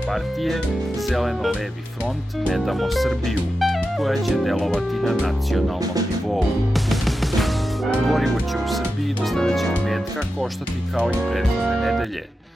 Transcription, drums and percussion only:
0.02 ride medium
0.17 kick soft
0.48 snare soft
0.63 kick soft
0.63 hi-hat pedal medium
0.63 ride medium
0.78 snare soft
0.94 snare soft
0.94 ride soft
1.08 kick soft
1.08 ride medium
1.53 kick soft
1.53 hi-hat pedal medium
1.53 ride medium
1.85 ride soft
2.00 kick soft
2.00 ride medium
2.46 kick soft
2.46 hi-hat pedal medium
2.46 ride medium
2.92 kick soft
2.92 ride medium
3.07 snare soft
3.22 snare medium
3.37 kick soft
3.37 hi-hat pedal medium
3.37 ride medium
3.68 ride medium
3.82 kick soft
3.82 ride medium
4.14 snare medium
4.28 kick soft
4.28 hi-hat pedal medium
4.28 ride medium
4.59 ride medium
4.73 kick soft
4.73 ride medium
5.05 snare soft
5.19 kick soft
5.19 hi-hat pedal medium
5.19 ride medium
5.50 ride soft
5.80 snare medium
5.95 snare loud
6.10 snare medium
6.10 hi-hat pedal medium
6.42 kick medium
6.42 crash medium
6.56 kick soft
6.87 snare medium
7.01 kick soft
7.01 hi-hat pedal medium
7.01 ride medium
7.33 snare medium
7.33 ride medium
7.93 kick soft
7.93 hi-hat pedal medium
7.93 ride medium
8.24 snare soft
8.39 kick soft
8.39 ride medium
8.55 snare soft
8.70 snare medium
8.84 kick soft
8.84 hi-hat pedal medium
8.84 ride medium
9.17 ride medium
9.31 kick soft
9.47 snare soft
9.61 snare medium
9.76 kick soft
9.76 hi-hat pedal medium
9.76 ride medium
10.07 snare medium
10.07 ride medium
10.22 kick soft
10.22 ride medium
10.67 kick soft
10.67 hi-hat pedal medium
10.67 ride medium
10.99 ride medium
11.13 kick soft
11.13 snare soft
11.13 ride medium
11.45 kick loud
11.45 crash loud
11.59 hi-hat pedal medium

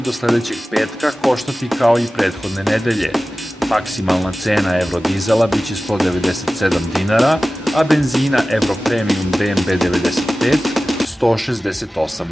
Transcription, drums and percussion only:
0.05 open hi-hat medium
0.17 closed hi-hat soft
0.29 kick loud
0.29 snare medium
0.29 closed hi-hat medium
0.41 closed hi-hat soft
0.52 open hi-hat loud
0.65 closed hi-hat soft
0.76 kick loud
0.76 snare medium
0.76 closed hi-hat medium
0.89 closed hi-hat soft
1.00 open hi-hat loud
1.12 closed hi-hat soft
1.24 kick loud
1.24 snare medium
1.24 closed hi-hat medium
1.36 closed hi-hat soft
1.48 open hi-hat loud
1.60 closed hi-hat soft
1.71 kick loud
1.71 snare medium
1.71 closed hi-hat medium
1.84 closed hi-hat soft
1.95 open hi-hat medium
2.08 closed hi-hat soft
2.19 kick loud
2.19 snare medium
2.19 closed hi-hat medium
2.31 closed hi-hat soft
2.43 open hi-hat loud
2.55 closed hi-hat soft
2.67 kick loud
2.67 snare medium
2.67 closed hi-hat medium
2.79 closed hi-hat soft
2.91 open hi-hat loud
3.03 closed hi-hat soft
3.14 kick loud
3.14 snare medium
3.14 closed hi-hat medium
3.27 closed hi-hat soft
3.38 open hi-hat loud
3.51 closed hi-hat soft
3.62 kick loud
3.62 snare medium
3.62 closed hi-hat medium
3.74 closed hi-hat soft
3.86 open hi-hat medium
3.98 closed hi-hat soft
4.10 kick loud
4.10 snare medium
4.10 closed hi-hat medium
4.22 closed hi-hat soft
4.33 open hi-hat loud
4.46 closed hi-hat soft
4.57 kick loud
4.57 snare medium
4.57 closed hi-hat medium
4.70 closed hi-hat soft
4.81 open hi-hat medium
4.93 closed hi-hat soft
5.05 kick loud
5.05 snare medium
5.05 closed hi-hat medium
5.17 closed hi-hat soft
5.29 open hi-hat loud
5.41 closed hi-hat soft
5.52 kick loud
5.52 snare medium
5.52 closed hi-hat medium
5.65 closed hi-hat soft
5.76 open hi-hat loud
5.89 closed hi-hat soft
6.00 kick loud
6.00 snare medium
6.00 closed hi-hat medium
6.12 closed hi-hat soft
6.24 snare medium
6.24 open hi-hat loud
6.36 closed hi-hat soft
6.48 kick loud
6.48 snare medium
6.48 closed hi-hat medium
6.60 closed hi-hat soft
6.71 snare medium
6.71 open hi-hat medium
6.84 closed hi-hat soft
6.95 kick loud
6.95 snare medium
6.95 closed hi-hat medium
7.08 closed hi-hat soft
7.19 snare medium
7.19 open hi-hat loud
7.31 closed hi-hat soft
7.43 kick loud
7.43 snare medium
7.43 closed hi-hat medium
7.55 closed hi-hat soft
7.67 snare medium
7.67 open hi-hat medium
7.79 closed hi-hat soft
7.91 kick loud
7.91 snare medium
7.91 closed hi-hat medium
8.03 closed hi-hat soft
8.14 snare medium
8.14 open hi-hat loud
8.27 closed hi-hat soft
8.38 kick loud
8.38 snare medium
8.38 closed hi-hat medium
8.51 closed hi-hat soft
8.62 snare medium
8.62 open hi-hat medium
8.74 closed hi-hat soft
8.86 kick loud
8.86 snare medium
8.86 closed hi-hat medium
8.98 closed hi-hat soft
9.10 snare medium
9.10 open hi-hat loud
9.22 closed hi-hat soft
9.33 kick loud
9.33 snare medium
9.33 closed hi-hat medium
9.46 closed hi-hat soft
9.57 snare medium
9.57 open hi-hat medium
9.70 closed hi-hat soft
9.81 kick loud
9.81 snare medium
9.81 closed hi-hat medium
9.93 snare medium
9.93 closed hi-hat soft
10.05 snare medium
10.05 open hi-hat loud
10.17 snare medium
10.17 closed hi-hat soft
10.29 kick loud
10.29 snare medium
10.29 closed hi-hat medium
10.41 snare medium
10.41 closed hi-hat soft
10.52 snare loud
10.52 open hi-hat medium
10.65 snare medium
10.65 closed hi-hat soft
10.76 kick loud
10.76 snare loud
10.76 closed hi-hat medium
10.89 snare medium
10.89 closed hi-hat soft
11.00 snare loud
11.00 open hi-hat loud

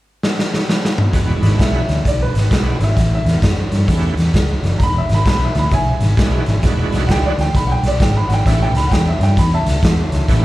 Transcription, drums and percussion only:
0.23 snare medium
0.39 snare medium
0.54 snare medium
0.69 snare medium
0.85 snare medium
0.98 mid tom medium
1.13 kick medium
1.13 snare soft
1.13 closed hi-hat medium
1.43 snare soft
1.43 closed hi-hat medium
1.59 kick medium
1.59 snare loud
1.59 closed hi-hat medium
1.89 snare soft
1.89 closed hi-hat medium
2.05 kick medium
2.05 snare soft
2.05 closed hi-hat medium
2.35 snare soft
2.35 closed hi-hat medium
2.51 kick medium
2.51 snare loud
2.51 closed hi-hat medium
2.80 snare soft
2.80 closed hi-hat medium
2.97 kick medium
2.97 snare soft
2.97 closed hi-hat medium
3.26 snare soft
3.26 closed hi-hat medium
3.42 kick medium
3.42 snare loud
3.42 closed hi-hat medium
3.72 snare soft
3.72 closed hi-hat medium
3.88 kick medium
3.88 snare soft
3.88 closed hi-hat medium
4.17 snare soft
4.17 closed hi-hat medium
4.34 kick medium
4.34 snare loud
4.34 closed hi-hat medium
4.63 snare soft
4.63 closed hi-hat soft
4.80 kick medium
4.80 snare soft
4.80 closed hi-hat medium
5.09 snare soft
5.09 closed hi-hat soft
5.26 kick medium
5.26 snare medium
5.26 closed hi-hat medium
5.55 snare soft
5.55 closed hi-hat medium
5.71 kick medium
5.71 snare soft
5.71 closed hi-hat medium
6.00 snare soft
6.00 closed hi-hat medium
6.17 kick medium
6.17 snare loud
6.17 closed hi-hat medium
6.46 snare soft
6.46 closed hi-hat medium
6.63 kick medium
6.63 snare soft
6.63 closed hi-hat medium
6.92 snare soft
6.92 closed hi-hat medium
7.09 kick medium
7.09 snare medium
7.09 closed hi-hat medium
7.38 snare soft
7.38 closed hi-hat medium
7.55 kick medium
7.55 snare soft
7.55 closed hi-hat medium
7.83 snare soft
7.83 closed hi-hat medium
8.00 kick medium
8.00 snare loud
8.00 closed hi-hat medium
8.30 snare soft
8.30 closed hi-hat medium
8.46 kick medium
8.46 snare soft
8.46 closed hi-hat medium
8.75 snare soft
8.75 closed hi-hat medium
8.91 kick medium
8.91 snare medium
8.91 closed hi-hat medium
9.21 snare soft
9.21 closed hi-hat medium
9.37 kick medium
9.37 snare soft
9.37 closed hi-hat medium
9.66 snare soft
9.66 closed hi-hat medium
9.83 kick medium
9.83 snare loud
9.83 closed hi-hat medium
10.12 snare soft
10.12 closed hi-hat medium
10.28 kick medium
10.28 snare soft
10.28 closed hi-hat medium

